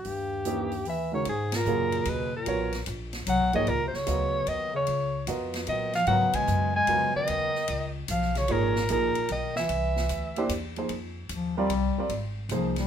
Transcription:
Already playing: G2 G4
0.05 D#2, open hi-hat
0.45 E3 A#3 C#4 D#4 G4, closed hi-hat
0.72 open hi-hat
0.85 E3, open hi-hat
0.89 E5
1.12 C#3 D#3 G#3 C#4 F#4 A#4 C#5
1.25 G#2 G#4, ride
1.52 A#2, snare, ride
1.56 A#4
1.65 F#2 C#3 F#3 A#3 F4 G#4, hi-hat pedal
1.92 ride
2.05 D#2 B2 B4, ride
2.36 A#2 A#4
2.46 B1 F#3 B3 F4 A#4 C#5, ride
2.73 snare, ride
2.86 A#1, hi-hat pedal, ride
3.13 snare, ride
3.27 C2 F#3 F#5, hi-hat pedal, ride
3.41 B1
3.53 G#1 D#3 F3 A#3 D#4 G#4 C#5 D#5, ride
3.67 C#2 A#2 A#4, ride
3.84 C3 C5
3.93 C#3 C#5, muted upright bass stroke, snare
4.07 D2 F#3 B3 F4 A#4 D#5, hi-hat pedal, ride
4.47 D#2 D#3 D#5, ride
4.74 C#3 C#5
4.87 C#2, ride
5.27 F2 B3 F4 F#4 A#4 D#5, hi-hat pedal, ride
5.54 snare, ride
5.67 A#2 D#3 F#3 B3 F4 A#4 D#5, ride
5.93 F3 F5, snare, ride
6.07 G#2 C#3 F#3 B3 F4 A#4 F#5, ride
6.33 G#3 G#5, muted upright bass stroke, kick, ride
6.47 F#2, hi-hat pedal
6.76 G#3 G#5
6.87 F2 C#3 F#3 B3 F4 A#4, ride
7.15 D#3 D#5, muted upright bass stroke
7.28 D#2, ride
7.55 snare
7.68 C#2, ride
8.08 B1 F3 F5, hi-hat pedal, ride
8.22 snare
8.35 C#3 C#5, snare, ride
8.48 G#1 A#2 F3 A#3 D#4 G#4 A#4 C#5, ride
8.76 snare
8.89 A#1 A#2 F3 A#3 D#4 G#4 A#4, hi-hat pedal, ride
9.15 muted upright bass stroke, ride
9.29 B1 D#3 D#5, ride
9.56 E3 E5, snare
9.69 C2, ride
9.96 snare
10.09 D2, hi-hat pedal, ride
10.36 A#3 D4 E4 G4 C5, ride
10.49 E2, hi-hat pedal, ride
10.76 F3 A#3 D#4 G#4 C5, ride
10.89 F2, ride
11.29 D#2 F3, hi-hat pedal, ride
11.57 G3 C4 F4 A#4 D5
11.69 C2, ride
11.97 G3 C4 F4 A#4 D5, muted upright bass stroke
12.09 G#1, ride
12.49 C2 F3 A#3 D#4 G#4 C5, hi-hat pedal, ride
12.76 G3, snare, ride

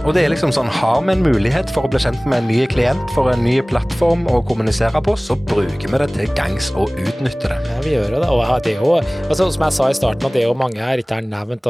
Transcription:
Already playing: C2 C3 G3 D4 A4
0.00 E4 A#4
0.17 closed hi-hat
0.29 C#5
0.35 D5, closed hi-hat
0.55 closed hi-hat
0.74 D5, snare, clap, closed hi-hat
0.95 muted fingered electric bass stroke, closed hi-hat
1.13 A#1, kick, closed hi-hat
1.33 closed hi-hat
1.51 E5, closed hi-hat
1.73 closed hi-hat
1.92 A1 G5, kick, closed hi-hat
2.13 closed hi-hat
2.32 snare, clap, closed hi-hat
2.53 closed hi-hat
2.70 G1 G3 F4 G4 A#4 A#5, kick, closed hi-hat
2.74 C5
2.92 closed hi-hat
3.10 G1, closed hi-hat
3.33 closed hi-hat
3.51 closed hi-hat
3.71 A1, kick, closed hi-hat
3.90 A#1, snare, clap, closed hi-hat
4.10 closed hi-hat
4.28 G1, kick, closed hi-hat
4.49 closed hi-hat
4.67 A#1, kick, closed hi-hat
4.88 closed hi-hat
5.07 kick, closed hi-hat
5.29 G1, closed hi-hat
5.47 G1 G3 D4 F4 A4 B4, snare, clap, closed hi-hat
5.69 closed hi-hat
5.87 closed hi-hat
6.08 closed hi-hat
6.25 C2 C3 C4 E4 A4 A#4 D5, kick, closed hi-hat
6.30 D5
6.49 closed hi-hat
6.67 C5, closed hi-hat
6.87 closed hi-hat
7.05 D5, snare, clap, closed hi-hat
7.26 muted fingered electric bass stroke, closed hi-hat
7.44 A#1, kick, closed hi-hat
7.65 closed hi-hat
7.82 closed hi-hat
8.04 closed hi-hat
8.23 A1, kick, closed hi-hat
8.45 closed hi-hat
8.64 snare, clap, closed hi-hat
8.85 closed hi-hat
9.01 G1 G3 D4 F4 A4, kick, closed hi-hat
9.05 A#4 C5
9.23 closed hi-hat
9.41 G1, closed hi-hat
9.64 closed hi-hat
9.82 closed hi-hat
10.02 A1, kick, closed hi-hat
10.20 snare, clap, closed hi-hat
10.41 closed hi-hat

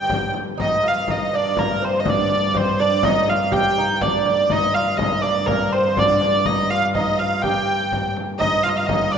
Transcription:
Already playing: G2 G4 G5
0.10 frame drum
0.34 frame drum
0.57 G2 D#4 D#5, frame drum
0.83 F4, frame drum
0.88 F5
1.08 D#4 D#5, frame drum
1.33 D4 D5
1.57 A#3 A#4, frame drum
1.81 C4 C5, frame drum
2.00 D#5
2.06 D4 D5, frame drum
2.30 frame drum
2.54 C4 C5, frame drum
2.78 D4 D5, frame drum
3.03 D#4 D#5, frame drum
3.28 F4 F5, frame drum
3.52 G4 G5, frame drum
3.77 D#4, frame drum
4.01 D4 D5, frame drum
4.25 D4, frame drum
4.50 G2 D#4 D#5, frame drum
4.74 F4 F5, frame drum
4.97 D#4 D#5, frame drum
5.22 D4 D5, frame drum
5.46 A#3 A#4, frame drum
5.72 C4 C5, frame drum
5.97 D4 D5, frame drum
6.21 D4, frame drum
6.45 D#4 D#5, frame drum
6.70 F4 F5, frame drum
6.95 D#4 D#5, frame drum
7.19 F4 F5, frame drum
7.42 G4 G5, frame drum
7.92 frame drum
8.17 frame drum
8.39 G2 D#4 D#5, frame drum
8.63 F4 F5, frame drum
8.69 D#5
8.77 F4 F5
8.86 D#4 D#5, frame drum
9.12 D4 D5, frame drum

